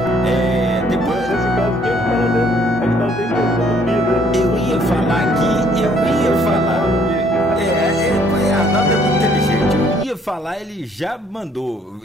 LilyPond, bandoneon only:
\new Staff \with { instrumentName = "Bandoneon" } { \time 4/4 \key e \minor \tempo 4 = 120 e''4. r16. a''32 g''8 fis''8 e''8 fis''8~ | fis''4. r8 gis''8 fis''8 dis''8 e''8~ | e''4. r8 fis''8 e''4 dis''16 e''16~ | e''2. r4 |
\key g \major r1 | }